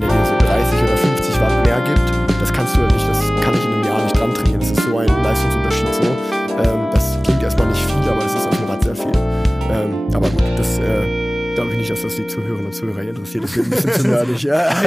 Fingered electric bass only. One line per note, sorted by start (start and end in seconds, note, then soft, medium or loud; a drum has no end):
0.09 0.22 A1 medium
0.41 0.94 A#1 loud
1.19 muted fingered electric bass stroke soft
1.34 1.61 A#1 medium
1.97 2.23 A#1 medium
2.28 2.54 A1 medium
2.75 2.88 F1 medium
2.90 3.43 G#1 loud
4.46 4.73 A#1 medium
5.08 5.88 C2 medium
6.96 7.23 C2 medium
7.27 7.60 C2 medium
7.59 8.12 F1 medium
9.14 9.41 A#1 medium
9.46 9.72 C2 medium
10.08 10.35 A1 medium
10.39 13.48 A#1 loud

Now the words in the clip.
er dir so 30 oder 50 Watt mehr gibt, das kannst du halt nicht, das kann ich in einem Jahr nicht dran trainieren. Das ist so ein Leistungsunterschied so. Ähm, das klingt erstmal nicht viel, aber das ist auf dem Rad sehr viel. Ähm, aber gut, das äh, glaube ich nicht, dass das die Zuhörerinnen und Zuhörer hier interessiert. Das wird ein bisschen zu nerdig. Ja.